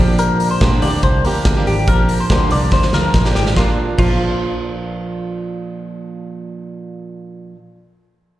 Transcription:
Already playing: A#2 D3
0.00 A#1 F3 A#3 D4 G4
0.19 A#4, closed hi-hat
0.40 open hi-hat
0.51 C5
0.61 A#1 A#2 D3 F3 A#3 D4 G4, kick, snare, closed hi-hat
0.82 D2 F3 A#3 D4 G4 D5, open hi-hat
1.03 C2 C5, kick, closed hi-hat
1.25 D2 F3 A#3 D4 G4 A#4, open hi-hat
1.45 D2, kick, snare, closed hi-hat
1.57 F3 A#3 D4 G4
1.67 G#1 G4, open hi-hat
1.88 A#1 F3 A#3 D4 G4 A#4, kick, closed hi-hat
2.09 open hi-hat
2.20 C5
2.30 D2 A#2 D3 F3 A#3 D4 G4, kick, snare, closed hi-hat
2.50 C2 F3 A#3 D4 G4 D5, open hi-hat
2.72 D2 C5, kick, snare
2.83 snare
2.93 D2 F3 A#3 D4 G4 A#4, snare
3.14 A#1, kick, snare
3.25 F3 A#3 D4 G4, snare
3.35 G#1 G4, snare
3.46 snare
3.56 A#1 A#2 F3 A#3 F4, kick, snare
3.60 D4 F4
3.98 A#1 A#2 F3 A#3 F4, kick, crash
4.02 D4 F4

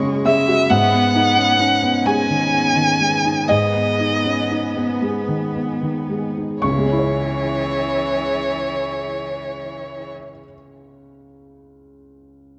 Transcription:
Already playing: F#2 C#3 G#3 C#4 E4 F#4 G#4 C#5 B5 C#6
0.02 C#3
0.25 G#3 E5
0.48 F#4
0.70 G#2 B3 D#4 G#4 B4 F#5
0.93 B3
1.15 B3 D#4
1.36 C#4
1.59 C#4 D#4
1.83 B3
2.05 G#3 G#5
2.30 D#3
2.54 B3
2.76 D#3
3.00 G#3
3.25 D#4
3.48 G#2 B3 D#5
3.74 B3
3.99 D#4
4.25 C#4
4.51 D#4
4.77 B3
5.02 G#3
5.28 D#3
5.55 B3
5.83 D#3
6.10 G#3
6.37 D#4
6.60 C#2 E3 E4 G#4 C#5 C#6
6.71 C#3
6.78 G#3
6.85 C#4
6.92 E4
6.99 C#5

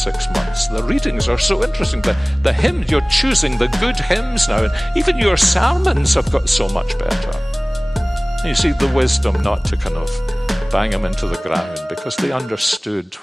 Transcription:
Already playing: D#1 F#5 F6
0.14 cross-stick, closed hi-hat
0.35 D#1 F5, cross-stick, snare, clap, closed hi-hat
0.47 cross-stick
0.57 closed hi-hat
0.78 D#5, closed hi-hat
0.99 closed hi-hat
1.20 D#1 C#5, kick, cross-stick, closed hi-hat
1.41 D#5, closed hi-hat
1.62 closed hi-hat
1.83 kick, cross-stick, closed hi-hat
2.04 C#2, snare, clap, closed hi-hat
2.26 closed hi-hat
2.47 closed hi-hat
2.59 cross-stick
2.68 kick, closed hi-hat
2.80 D#1
2.89 D#1 G#5, kick, closed hi-hat
3.10 closed hi-hat
3.31 G#5, closed hi-hat
3.52 cross-stick, closed hi-hat
3.73 D#1 F#5, cross-stick, snare, clap, closed hi-hat
3.85 cross-stick
3.95 closed hi-hat
4.16 F5, closed hi-hat
4.37 closed hi-hat
4.58 D#1 D#5, kick, cross-stick, closed hi-hat
4.79 F5, closed hi-hat
5.00 closed hi-hat
5.21 kick, cross-stick, closed hi-hat
5.42 C#2, snare, clap, closed hi-hat
5.63 closed hi-hat
5.85 closed hi-hat
5.96 cross-stick
6.06 kick, closed hi-hat
6.18 D#1
6.27 D#1, kick, closed hi-hat
6.48 B4, closed hi-hat
6.69 closed hi-hat
6.90 cross-stick, closed hi-hat
7.11 D#1 C#5, cross-stick, snare, clap, closed hi-hat
7.23 cross-stick
7.33 closed hi-hat
7.53 D#5, closed hi-hat
7.75 closed hi-hat
7.96 D#1 F5, kick, cross-stick, closed hi-hat
8.17 closed hi-hat
8.38 closed hi-hat
8.59 kick, cross-stick, closed hi-hat
8.80 C#2, snare, clap, closed hi-hat
9.02 closed hi-hat
9.23 closed hi-hat
9.35 cross-stick
9.44 kick, closed hi-hat
9.56 D#1
9.65 D#1, kick, closed hi-hat
9.86 B4, closed hi-hat
10.07 closed hi-hat
10.29 cross-stick, closed hi-hat
10.49 D#1 C#5, cross-stick, snare, clap, closed hi-hat
10.62 cross-stick
10.71 closed hi-hat
10.92 closed hi-hat
11.13 D#5, closed hi-hat
11.34 cross-stick, closed hi-hat
11.55 snare, closed hi-hat
11.76 closed hi-hat
11.97 cross-stick, closed hi-hat
12.19 snare, clap, closed hi-hat
12.40 cross-stick, closed hi-hat
12.61 closed hi-hat
12.73 cross-stick

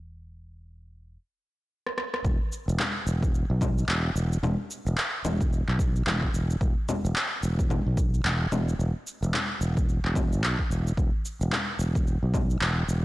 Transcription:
Already playing: E1
1.87 cross-stick
1.98 cross-stick
2.14 cross-stick
2.24 E1, kick, cabasa
2.52 cabasa
2.68 E1, cabasa
2.79 clap, low conga, cabasa
3.07 E1, cabasa
3.23 kick, cabasa
3.34 cabasa
3.50 B1
3.61 kick, low conga, cabasa
3.78 cabasa
3.88 E1, clap, cabasa
4.16 E1, cabasa
4.32 cabasa
4.43 E1, low conga, cabasa
4.71 cabasa
4.87 E1, cabasa
4.98 clap, cabasa
5.25 E1, low conga, cabasa
5.41 kick, cabasa
5.53 cabasa
5.68 B1, clap
5.79 kick, cabasa
5.96 cabasa
6.07 E1, clap, low conga, cabasa
6.23 kick
6.34 E1, cabasa
6.50 cabasa
6.61 E1, kick, cabasa
6.89 low conga, cabasa
7.05 E1, cabasa
7.16 clap, cabasa
7.43 E1, cabasa
7.59 kick, cabasa
7.70 low conga, cabasa
7.86 B1
7.97 kick, cabasa
8.14 cabasa
8.25 E1, clap, cabasa
8.52 E1, low conga, cabasa
8.69 cabasa
8.79 E1, cabasa
9.07 cabasa
9.23 E1, cabasa
9.34 clap, low conga, cabasa
9.61 E1, cabasa
9.77 kick, cabasa
9.89 cabasa
10.05 E1, clap
10.15 kick, low conga, cabasa
10.33 cabasa
10.43 B1, clap, cabasa
10.59 kick
10.70 E1, cabasa
10.87 cabasa
10.97 E1, kick, cabasa
11.25 cabasa
11.41 E1, cabasa
11.52 clap, low conga, cabasa
11.79 E1, cabasa
11.95 kick, cabasa
12.07 cabasa
12.23 B1
12.34 kick, low conga, cabasa
12.50 cabasa
12.61 E1, clap, cabasa
12.88 E1, cabasa

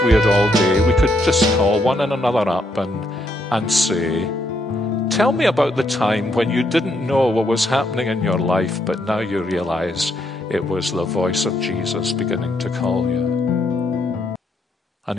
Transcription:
0.00 D4 F4
0.10 A1 A2 A3 B3 E4 A4 B4, kick
0.21 tambourine
0.31 tambourine
0.42 tambourine
0.53 A2 A3 B3 E4 A4, snare, tambourine
0.64 tambourine
0.74 E2 A3 B3 E4 A4, tambourine
0.86 tambourine
0.98 E2, kick
1.07 B3 E4 A4, tambourine
1.18 A3 B3 E4 A4, tambourine
1.30 tambourine
1.40 A2 A3 B3 E4 A4, snare, tambourine
1.63 A3 B3 E4 A4, tambourine
1.73 B3 E4 A4, tambourine
1.85 G3 D4 G4 B4
2.06 B4
2.28 D4
2.51 G4
2.72 B4
2.94 D3
3.17 E4
3.27 G4
3.39 B4
3.60 D3 A3 E4 F4 A4
3.84 F4
4.05 A3
4.27 E4
4.49 F4
4.69 A2
4.92 E4
5.14 F4
5.35 B2
5.58 E4
5.79 B3
6.01 D4
6.25 E4
6.46 F3
6.68 D4
6.90 E4
7.11 A2 A3 E4 A4 B4
7.34 A4
7.55 A3
7.77 E4
7.99 A4
8.21 E3
8.43 E4
8.66 A4
8.87 G3
9.10 B4
9.29 D4
9.53 G4
9.74 B4
9.95 D3
10.18 G4
10.40 B4
10.62 D3
10.84 F4
11.06 A3
11.28 E4
11.50 F4
11.72 A2
11.95 E4
12.16 F4
12.37 B2
12.59 E4
12.80 B3
13.04 D4
13.26 E4
13.47 F3
13.70 D4
13.93 E4
14.14 A2

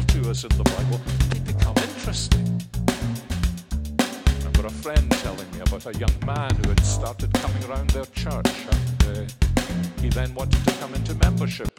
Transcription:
0.09 C2, kick, closed hi-hat
0.24 closed hi-hat
0.38 closed hi-hat
0.51 C2, kick, closed hi-hat
0.64 muted upright bass stroke, snare
0.78 C3, closed hi-hat
0.92 closed hi-hat
1.06 C2, snare, closed hi-hat
1.20 F1, kick, closed hi-hat
1.35 closed hi-hat
1.48 G1, closed hi-hat
1.62 kick, closed hi-hat
1.77 snare
1.90 closed hi-hat
2.04 A1, closed hi-hat
2.18 closed hi-hat
2.32 A#1, kick, closed hi-hat
2.46 closed hi-hat
2.60 closed hi-hat
2.73 A#1, closed hi-hat
2.88 muted upright bass stroke, snare
3.01 A#2, closed hi-hat
3.16 closed hi-hat
3.30 F2, snare, closed hi-hat
3.43 kick, closed hi-hat
3.57 closed hi-hat
3.71 D2, closed hi-hat
3.85 closed hi-hat
3.99 snare
4.13 closed hi-hat
4.27 C#2, kick, snare, closed hi-hat
4.41 closed hi-hat
4.54 D2, kick, closed hi-hat
4.69 closed hi-hat
4.83 closed hi-hat
4.96 D2, kick, closed hi-hat
5.11 muted upright bass stroke, snare
5.24 D3, closed hi-hat
5.38 closed hi-hat
5.53 D2, closed hi-hat
5.66 kick, closed hi-hat
5.80 closed hi-hat
5.94 G1, closed hi-hat
6.08 kick, closed hi-hat
6.22 A1, high tom
6.36 mid tom
6.50 F1, mid tom
6.64 F#1, floor tom
6.78 G1, kick, closed hi-hat
6.92 closed hi-hat
7.06 closed hi-hat
7.19 G1, closed hi-hat
7.33 muted upright bass stroke, snare
7.47 G2, closed hi-hat
7.61 closed hi-hat
7.75 D2, closed hi-hat
7.89 kick, closed hi-hat
8.03 closed hi-hat
8.17 A#1, closed hi-hat
8.31 closed hi-hat
8.45 snare
8.59 closed hi-hat
8.72 E1, kick, snare, closed hi-hat
8.87 closed hi-hat
9.00 F1, kick, closed hi-hat
9.15 closed hi-hat
9.29 closed hi-hat
9.42 F1, kick, closed hi-hat
9.56 muted upright bass stroke, snare
9.69 F2, closed hi-hat
9.83 closed hi-hat
9.97 C2, closed hi-hat
10.12 kick, closed hi-hat
10.25 closed hi-hat
10.39 F1, closed hi-hat
10.53 kick, snare, closed hi-hat
10.68 snare
10.81 closed hi-hat
10.95 A1, closed hi-hat
11.09 closed hi-hat
11.23 A#1, kick, closed hi-hat
11.37 closed hi-hat
11.51 closed hi-hat
11.65 A#1, closed hi-hat

